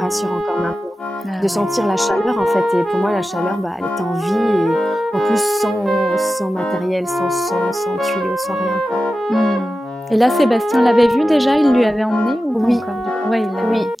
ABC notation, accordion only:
X:1
M:3/4
L:1/8
Q:1/4=129
K:Db
V:1 name="Accordion"
A,,2 [A,DF] z [A,DF] z | D,2 [A,DF] z [A,DF] z | A,,2 [A,DF] z [A,DF] z | A,,2 [A,CE] z [A,CE] z |
A,,2 [A,CE] z [A,CE] z | D,2 [A,DF] z [A,DF] z | A,,2 [A,DF] z [A,DF] z | D,2 [A,DF] z [A,DF] z |
A,,2 [A,DF] z [A,DF] z | [K:F#] F,,2 [A,CF] z [A,CF] z |]